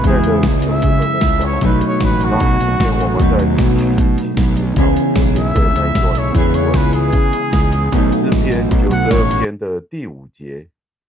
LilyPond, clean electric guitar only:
\new Staff \with { instrumentName = "Clean electric guitar" } { \time 4/4 \key cis \minor \tempo 4 = 152 <cis gis b e'>1 | <b, fis a dis'>1 | <b, fis a dis'>1 | <cis e b cis' gis'>1 |
<cis e b cis' gis'>1 | <b, fis a dis'>1 | }